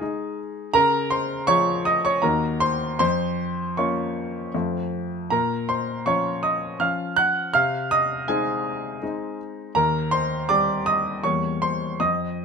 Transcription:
Already playing: G#5
0.01 G#3 D#4 G#4
0.74 C#3 A#4 A#5
1.10 C5 C6
1.47 F3 F4 G#4 C#5 C#6
1.85 D#5 D#6
2.05 C#5 C#6
2.22 D#2 A#3 D#4 F#4 A#4 A#5
2.60 C5 C6
2.99 F2 C5 C6
3.77 A#3 C#4 F4 C#5 C#6
4.55 F2 A3 C4 F4
5.30 A#2 A#4 A#5
5.69 C5 C6
6.06 F3 C#4 F4 C#5 C#6
6.43 D#5 D#6
6.80 F3 C#4 F4 F5 F6
7.16 F#5 F#6
7.54 C3 F5 F6
7.91 D#5 D#6
8.28 G#3 C4 D#4 G#4 G#5
9.02 G#3 C4 D#4
9.75 D#2 A#4 A#5
10.11 C5 C6
10.49 G3 C4 G4 D5 D6
10.86 D#5 D#6
11.24 E2 G3 A#3 A#4 C#5 C#6
11.62 C5 C6
12.00 F2 D#5 D#6

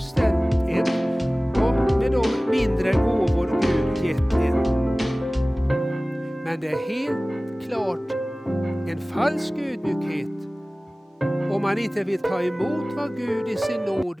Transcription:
Already playing: G3 B3 D4 E4
0.16 D2 F3 A3 C4, kick, closed hi-hat
0.21 E4
0.51 kick, closed hi-hat
0.72 F3 A3 C4
0.77 E4
0.85 finger snap, snare, closed hi-hat, tambourine
1.20 C2, closed hi-hat
1.54 A1 G3 B3 C4, closed hi-hat
1.58 E4
1.75 G3 B3 C4
1.80 F#4
1.87 C2 G4, kick, closed hi-hat
2.23 D4 B4, finger snap, snare, closed hi-hat, tambourine
2.47 C4 A4
2.58 A1, closed hi-hat
2.82 B3 G4
2.92 G1 A3 C4 D4, kick, closed hi-hat
2.96 F4
3.28 kick, closed hi-hat
3.48 A3 C4 D4
3.53 F4
3.61 F1 G#3 C4 D#4, finger snap, snare, closed hi-hat, tambourine
3.66 G4
3.96 F1, closed hi-hat
4.18 kick
4.30 D2 A3 C4 E4, closed hi-hat
4.35 F4
4.52 A3 C4 E4
4.57 G4
4.65 B1 G4, closed hi-hat
4.87 A4
4.99 C2, finger snap, snare, closed hi-hat, tambourine
5.22 C5
5.33 C2, closed hi-hat
5.57 C#2
5.70 D3 F3 C4 C5
6.73 B4
7.07 A2 G3 C4 A4
7.76 G4
8.10 C5
8.46 G2 F3 C4
9.15 F3 G#3 D#4
9.83 E3 G3 D4
11.21 D3 F3 C4 C5
12.24 B4
12.59 A2 G3 C4
13.28 A4
13.56 C#5
13.62 D5
13.96 G2 F3 C4

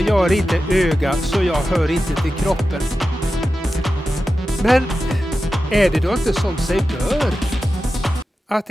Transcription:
Already playing: E3 E4
0.07 B3, kick, closed hi-hat
0.18 E4
0.28 E2 E3, open hi-hat
0.39 E2 E3, closed hi-hat
0.49 F#3, kick, clap, closed hi-hat
0.60 D3
0.70 D1 D3, open hi-hat
0.81 D1 G3, closed hi-hat
0.91 E3 G4, kick, closed hi-hat
1.02 F#3
1.12 E1 E4, open hi-hat
1.23 E1 B3, closed hi-hat
1.33 F#3, kick, clap, closed hi-hat
1.44 B3
1.54 E1 E3, clap, open hi-hat
1.65 E1 E4, closed hi-hat
1.75 B3, kick, closed hi-hat
1.86 E4
1.96 E1 E3, open hi-hat
2.07 E1 E3, closed hi-hat
2.17 F#3, kick, clap, closed hi-hat
2.28 D3
2.38 E1 D3, open hi-hat
2.49 E1 G3, closed hi-hat
2.59 E3, kick, closed hi-hat
2.70 F#3
2.80 E1 E4, open hi-hat
2.91 E1 B3, closed hi-hat
3.01 F#3, kick, clap, closed hi-hat
3.12 B3
3.22 E1 E3, open hi-hat
3.33 E1 E4, closed hi-hat
3.43 B3, kick, closed hi-hat
3.54 E4
3.64 B1 E3, open hi-hat
3.75 B1 E3, closed hi-hat
3.85 F#3, kick, clap, closed hi-hat
3.96 D3
4.06 E1 D3, open hi-hat
4.17 E1 G3, closed hi-hat
4.27 E3, kick, closed hi-hat
4.38 F#3
4.48 E1 E4, open hi-hat
4.58 E1 B3, closed hi-hat
4.69 F#3, kick, clap, closed hi-hat
4.80 B3
4.90 E1 E3, clap, open hi-hat
5.00 E1 E4, closed hi-hat
5.11 B3, kick, closed hi-hat
5.21 E4
5.32 E1 E3, open hi-hat
5.42 E1 E3, closed hi-hat
5.53 F#3, kick, clap, closed hi-hat
5.63 D3
5.74 E1 D3, open hi-hat
5.84 E1 G3, closed hi-hat
5.95 E3, kick, closed hi-hat
6.05 F#3
6.16 E1 E4, open hi-hat
6.26 E1 B3, closed hi-hat
6.37 F#3, kick, clap, closed hi-hat
6.47 B3
6.58 E1 E3, open hi-hat
6.68 E1 E4, closed hi-hat
6.79 B3, kick, snare, closed hi-hat
6.89 E4, snare
7.00 E1 B3, open hi-hat
7.10 D1 F#3, snare, closed hi-hat
7.21 F#3, kick, snare, clap, closed hi-hat
7.31 F#4, snare
7.42 B1 E3, snare, open hi-hat
7.52 B1 B3, snare, closed hi-hat
7.62 E3 E4, kick, closed hi-hat, shaker
7.73 F#3, shaker
7.84 E1 B3, open hi-hat
7.94 E1 B3, closed hi-hat, shaker
8.05 F#3, kick, clap, closed hi-hat, shaker
8.15 B3, shaker

